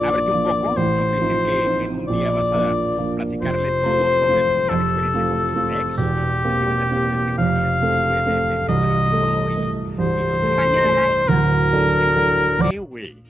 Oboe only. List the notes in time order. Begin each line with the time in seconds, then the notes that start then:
Already playing: D5
0.77 C5
2.08 D5
3.41 C5
4.69 A4
5.98 G4
7.38 F5
8.69 D#5
9.99 C5
11.28 A#4
12.61 D5